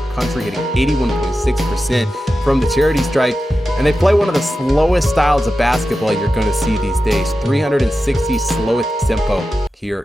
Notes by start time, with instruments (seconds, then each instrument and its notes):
Already playing: 808-style bass G#1, santur F#4 B4, synth bell G#4
0.20 synth bell B4, snare, ride, tambourine
0.40 snare, triangle
0.54 santur A#4, synth bell D#5, snare, ride
0.74 808-style bass G#1, kick
0.88 synth bell G#4, ride
1.09 santur G#4, snare
1.23 synth bell F#4, ride
1.44 808-style bass G#1
1.57 santur B4, synth bell G#5, snare, ride, tambourine
1.92 808-style bass G#2, synth bell G#4, ride
2.14 santur B4
2.27 808-style bass G#1, synth bell B4, kick, ride
2.62 synth bell G#4, santur A#4, kick, ride
2.81 triangle
2.96 synth bell B4, snare, ride, tambourine
3.18 santur A#4
3.31 synth bell D#5, ride
3.50 808-style bass G#1, kick
3.66 santur B4, synth bell D#5, ride
3.87 snare
4.00 808-style bass D#2, synth bell F#4, ride
4.21 santur B4, snare
4.34 synth bell D#5, snare, ride, tambourine
4.69 808-style bass F#1, synth bell G#4, ride
4.89 808-style bass G#1
5.03 808-style bass G#1, synth bell G#4, santur C#5, kick, ride
5.23 ride
5.38 synth bell G#4, ride
5.72 synth bell A#4, snare, ride, tambourine
5.92 snare, triangle
6.06 santur A#4, synth bell D#5, snare, ride
6.27 808-style bass G#1, kick
6.41 synth bell G#4, ride
6.62 santur A#4, snare
6.75 synth bell F#4, ride
6.95 808-style bass G#1
7.10 santur C#5, synth bell G#5, snare, ride, tambourine
7.45 808-style bass G#2, synth bell G#4, ride
7.66 santur C#5
7.79 808-style bass G#1, synth bell A#4, kick, ride
8.14 synth bell G#4, santur A#4, kick, ride
8.33 triangle
8.48 synth bell A#4, snare, ride, tambourine
8.70 santur A#4
8.83 synth bell D#5, ride
9.02 808-style bass G#1, kick
9.17 808-style bass D#1, santur G#4, synth bell D#5, ride
9.38 snare
9.51 808-style bass F#1, synth bell F#4, ride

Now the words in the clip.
country, hitting 81.6% from the charity stripe. And they play one of the slowest styles of basketball you're going to see these days 360 slowest tempo here